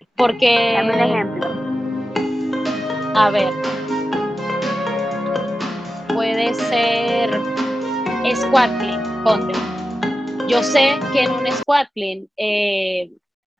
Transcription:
0.19 G#1 C3 D#3 G#3 D#4 G#4, swell
0.44 G#1
0.56 C5
0.69 G#1
0.93 A#1 A#4
1.18 G#1
1.42 G#1 C5
1.67 G#1
1.92 G#1
2.16 G#1 C3 D#3 G#3 C4 D#4 G#4, kick, closed hi-hat, crash
2.41 G#1, closed hi-hat
2.53 C5, closed hi-hat
2.65 G#1 D#5, snare, closed hi-hat
2.90 G#1 A#4, closed hi-hat
3.02 closed hi-hat
3.15 G#1 C5, kick, closed hi-hat
3.39 G#1 C5, kick, closed hi-hat
3.52 closed hi-hat
3.64 G#1, snare, clap, closed hi-hat
3.88 G#1 C4 D#4 G#4 A#4, open hi-hat
4.01 closed hi-hat
4.13 C#2 C#3 F3 C#4 F4 G#4, kick, closed hi-hat
4.37 C#2 C5, closed hi-hat
4.50 C5, closed hi-hat
4.62 C#2 C#5, snare, closed hi-hat
4.87 C#2 A#4, closed hi-hat
4.99 closed hi-hat
5.11 C#2, closed hi-hat
5.36 C#2 C5, kick, closed hi-hat
5.48 closed hi-hat
5.60 C#2, snare, clap, closed hi-hat
5.85 C#2, open hi-hat
5.97 closed hi-hat
6.10 G#1 C3 D#3 C4 D#4 G#4, kick, closed hi-hat
6.34 G#1, closed hi-hat
6.46 C5, closed hi-hat
6.59 G#1 D#5, snare, closed hi-hat
6.83 G#1 A#4, closed hi-hat
6.96 closed hi-hat
7.08 G#1 C5, kick, closed hi-hat
7.33 G#1 C5, kick, closed hi-hat
7.45 closed hi-hat
7.57 G#1 C4 D#4 G#4, snare, clap, closed hi-hat
7.82 G#1 A#4, open hi-hat
7.94 closed hi-hat
8.06 D#2 F#3 A#3 D#4 F#4 C5, kick, closed hi-hat
8.31 D#2 C#5, closed hi-hat
8.43 A#4, closed hi-hat
8.55 D#2 D#5, snare, closed hi-hat
8.80 D#2 G#4, closed hi-hat
8.92 closed hi-hat
9.05 D#2, closed hi-hat
9.29 D#2 A#4, kick, closed hi-hat
9.41 closed hi-hat
9.54 D#2, snare, clap, closed hi-hat
9.78 D#2, closed hi-hat
9.90 closed hi-hat
10.03 G#1 C3 G#3 C4 D#4 G#4, kick, closed hi-hat
10.27 G#1, closed hi-hat
10.40 C5, closed hi-hat
10.52 G#1 D#5, snare, closed hi-hat
10.77 G#1 A#4, closed hi-hat
10.89 closed hi-hat
11.01 G#1 C5, kick, closed hi-hat
11.26 G#1 C5, kick, closed hi-hat
11.38 closed hi-hat
11.50 G#1, snare, clap, closed hi-hat

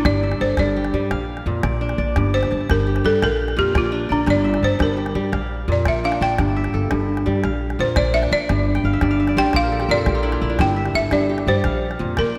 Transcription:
Already playing: A#2 D4 D5
0.05 G1 G2 D5, calabash thump, calabash click
0.23 E5
0.32 calabash click
0.40 G1 A4 C5, calabash click
0.48 calabash click
0.57 G1 G2 D5, calabash thump, calabash click
0.76 G4
0.85 calabash click
0.94 G2 G3
1.11 A#1 F5, calabash thump, calabash click
1.37 calabash click
1.46 F2 A#2
1.63 A#1 D5, calabash thump, calabash click
1.72 calabash click
1.81 D4
1.89 calabash click
1.98 A#1 D5, calabash click
2.16 G1 G2, calabash thump, calabash click
2.34 C5 E5
2.43 calabash click
2.51 G1 A5, calabash click
2.61 calabash click
2.69 G1 G2 A#4, calabash thump, calabash click
2.87 G4
2.96 calabash click
3.04 G2 G3 A4
3.22 A#1 A#4 F5, calabash thump, calabash click
3.48 calabash click
3.57 F2 A#2 G4
3.74 A#1 F4 D5, calabash thump, calabash click
3.84 calabash click
3.92 D4
4.09 A#1 D4 D5
4.26 G1 G2 D5, calabash thump, calabash click
4.44 E5, calabash click
4.54 calabash click
4.63 G1 C5 A5
4.79 G1 G2 A#4, calabash thump, calabash click
4.97 G4, calabash click
5.06 calabash click
5.15 G2 G3, calabash click
5.32 A#1 F5, calabash thump, calabash click
5.68 F2 A#2
5.72 D5
5.86 A#1 D5 E5, calabash thump, calabash click
5.95 calabash click
6.04 D4 F5
6.12 calabash click
6.21 A#1 D5 G5
6.30 calabash click
6.38 G1 G2, calabash thump, calabash click
6.56 E5
6.64 calabash click
6.73 G1 A4, calabash click
6.82 calabash click
6.91 G1 G2, calabash thump, calabash click
7.17 calabash click
7.26 G2 G3
7.44 A#1 F5, calabash thump, calabash click
7.70 calabash click
7.79 F2 A#2 C5
7.96 A#1 D5, calabash thump, calabash click
8.05 calabash click
8.14 D4 E5
8.23 calabash click
8.32 A#1 D5, calabash click
8.49 G1 G2, calabash thump, calabash click
8.75 G5, calabash click
8.84 G1 F5, calabash click
8.93 E5, calabash click
9.01 G1 G2 D5, calabash thump, calabash click
9.11 F5
9.20 E5
9.27 D5, calabash click
9.36 A1 G3 C5 G5
9.46 D5
9.53 A#1 C5 F5, calabash thump, calabash click
9.63 A#4
9.72 A4
9.80 G4, calabash click
9.89 F2 A#2 A#4 D5
9.97 A4
10.06 A#1 G4, calabash thump, calabash click
10.15 F4, calabash click
10.23 D4 E4
10.32 F4, calabash click
10.41 A#1 E4
10.50 D4
10.59 G1 G2 G5, calabash thump, calabash click
10.76 E5
10.86 calabash click
10.94 G1 A4 E5, calabash click
11.03 calabash click
11.11 G1 G2 D5, calabash thump, calabash click
11.29 G4
11.38 calabash click
11.47 G2 G3 C5
11.64 A#1 F5, calabash thump, calabash click
11.91 calabash click
11.99 F2 A#2
12.17 A#1 A#4 D5, calabash thump, calabash click
12.26 calabash click
12.35 D4

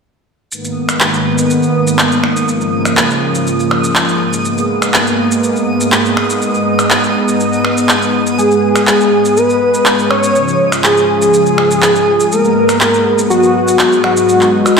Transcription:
0.52 G#2 D#3 A#3 B3 D#6, shaker
0.64 shaker
0.89 finger snap, shaker
1.00 clap, shaker
1.14 shaker
1.38 shaker
1.50 shaker
1.63 shaker
1.87 shaker
1.99 clap, shaker
2.12 shaker
2.24 finger snap
2.36 shaker
2.48 G#2 C#3 F3, shaker
2.61 shaker
2.85 finger snap, shaker
2.97 clap, shaker
3.10 shaker
3.35 shaker
3.47 shaker
3.60 shaker
3.71 finger snap
3.84 shaker
3.95 clap, shaker
4.09 shaker
4.33 shaker
4.45 G#3 A#3 B3, shaker
4.58 shaker
4.82 finger snap, shaker
4.94 clap, shaker
5.07 shaker
5.32 shaker
5.44 shaker
5.56 shaker
5.81 shaker
5.92 clap, shaker
6.05 shaker
6.17 finger snap
6.30 shaker
6.42 D#4, shaker
6.54 shaker
6.79 finger snap, shaker
6.90 clap, shaker
7.04 shaker
7.28 shaker
7.40 shaker
7.53 shaker
7.65 finger snap
7.77 shaker
7.89 clap, shaker
8.02 shaker
8.27 shaker
8.38 G#3 G#4, shaker
8.51 shaker
8.76 finger snap, shaker
8.87 clap, shaker
9.00 shaker
9.25 shaker
9.37 B4, shaker
9.50 shaker
9.74 shaker
9.86 clap, shaker
9.99 shaker
10.11 C#5, finger snap
10.23 shaker
10.35 G#2 C#3 F3, shaker
10.48 shaker
10.72 finger snap, shaker
10.84 G#4, clap, shaker
10.97 shaker
11.22 shaker
11.34 shaker
11.46 shaker
11.58 finger snap
11.71 shaker
11.82 clap, shaker
11.96 shaker
12.20 shaker
12.32 G#3 B3 A#4, shaker
12.45 shaker
12.69 finger snap, shaker
12.81 clap, shaker
12.94 shaker
13.18 shaker
13.30 F#4, shaker
13.43 shaker
13.68 shaker
13.79 clap, shaker
13.92 shaker
14.04 F#4, finger snap
14.17 shaker
14.29 G#3 D#4, shaker
14.41 clap, shaker
14.66 finger snap, shaker

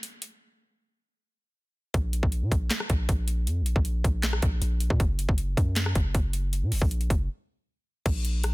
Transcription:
0.03 closed hi-hat
0.22 closed hi-hat
1.94 A#1, kick, closed hi-hat
2.13 closed hi-hat
2.23 A#1, kick
2.32 closed hi-hat
2.42 A#2
2.52 A#1, kick, closed hi-hat
2.70 snare, clap, closed hi-hat
2.80 cross-stick
2.90 A#1, kick, closed hi-hat
3.09 A#1, kick, closed hi-hat
3.28 closed hi-hat
3.47 F2, closed hi-hat
3.61 A#1
3.66 closed hi-hat
3.76 A#1, kick
3.85 closed hi-hat
4.04 A#1, kick, closed hi-hat
4.23 snare, clap, closed hi-hat
4.33 cross-stick
4.42 A#1, kick, closed hi-hat
4.62 A#1, closed hi-hat
4.80 closed hi-hat
4.90 A#2, kick
5.00 F#1, kick, closed hi-hat
5.19 closed hi-hat
5.29 F#1, kick
5.38 closed hi-hat
5.57 F#2, kick, closed hi-hat
5.76 snare, clap, closed hi-hat
5.86 cross-stick
5.95 F#1, kick, closed hi-hat
6.15 F#1, kick, closed hi-hat
6.33 closed hi-hat
6.53 closed hi-hat
6.62 A#2
6.72 F#1, open hi-hat
6.82 A#1, kick
6.91 closed hi-hat
7.01 closed hi-hat
7.10 F#1, kick, closed hi-hat
8.06 A#1, kick, closed hi-hat, crash
8.25 closed hi-hat
8.44 cross-stick, closed hi-hat

